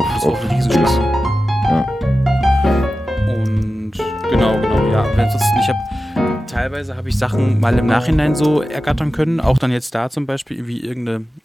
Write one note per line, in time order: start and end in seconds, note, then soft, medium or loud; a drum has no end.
0.05 0.29 A#1 loud
0.10 0.33 G#5 medium
0.31 0.46 C5 medium
0.31 muted upright bass stroke soft
0.45 0.69 C2 medium
0.50 0.72 F5 medium
0.69 1.20 F3 medium
0.69 1.20 G#3 medium
0.69 1.20 C4 medium
0.69 1.20 C#4 medium
0.69 muted upright bass stroke soft
0.74 0.85 G#5 medium
0.84 1.22 C#2 medium
0.84 0.98 A#5 loud
1.00 1.12 G#5 medium
1.14 1.25 A#5 medium
1.23 1.61 G#1 medium
1.23 1.49 C6 loud
1.48 1.62 G#5 medium
1.62 1.86 A#1 medium
1.62 1.88 G5 medium
1.88 2.01 A#4 medium
1.88 muted upright bass stroke soft
2.01 2.39 C2 loud
2.01 2.27 C#5 medium
2.26 2.40 F5 medium
2.41 2.78 C#2 medium
2.41 2.66 G5 loud
2.64 2.77 F3 medium
2.64 2.77 G3 medium
2.64 2.77 A#3 medium
2.64 2.78 C#4 medium
2.64 2.79 D#5 medium
2.78 3.17 D#2 medium
2.83 3.06 C#5 medium
3.08 3.55 C5 medium
3.17 3.56 G#2 medium
3.56 3.94 F#2 medium
3.95 4.33 F2 medium
3.99 4.22 A4 medium
4.24 4.36 A#4 loud
4.33 4.49 A2 medium
4.33 4.57 D#3 medium
4.33 4.57 F#3 medium
4.33 4.57 A3 medium
4.33 4.57 C4 medium
4.38 4.61 C5 medium
4.47 4.60 F2 medium
4.61 4.73 D#2 medium
4.61 4.75 A4 medium
4.73 4.87 A#2 medium
4.73 4.96 C#3 medium
4.73 4.97 F3 medium
4.73 4.97 G#3 medium
4.73 4.97 C4 medium
4.78 5.01 A#4 medium
4.87 5.00 G#2 medium
5.01 5.13 F2 medium
5.01 5.15 C#5 medium
5.13 5.51 G#2 medium
5.19 5.41 F5 medium
5.41 5.53 G#5 loud
5.53 5.76 G2 medium
5.53 6.21 G5 medium
5.78 muted upright bass stroke soft
5.91 6.29 F2 medium
6.16 6.29 G#2 medium
6.16 6.29 D#3 medium
6.16 6.29 F#3 medium
6.16 6.29 A#3 medium
6.16 6.29 D#4 medium
6.55 7.04 F#2 medium
7.10 7.69 G#2 medium
7.32 7.45 F#3 medium
7.32 7.45 G#3 soft
7.32 7.45 A#3 soft
7.32 7.46 C4 soft
7.32 7.46 D#4 medium
7.71 7.88 A#2 medium
7.71 7.84 F3 medium
7.71 7.84 G#3 medium
7.71 7.85 B3 medium
7.71 7.85 C#4 soft
7.71 7.85 D#4 medium
7.88 8.12 B2 medium
8.12 8.25 D#3 medium
8.24 8.84 F3 medium
8.24 8.84 G#3 soft
8.24 8.84 B3 soft
8.24 8.84 C#4 soft
8.24 8.85 D#4 medium
8.89 9.38 A#2 medium
9.43 9.58 C3 medium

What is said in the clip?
auf- Das war auch auf eine Dings. Riesenschlange. Ja. Und genau, genau, ja. Aber ansonsten, ich habe teilweise habe ich Sachen mal im Nachhinein so ergattern können. Auch dann jetzt da zum Beispiel wie irgendeine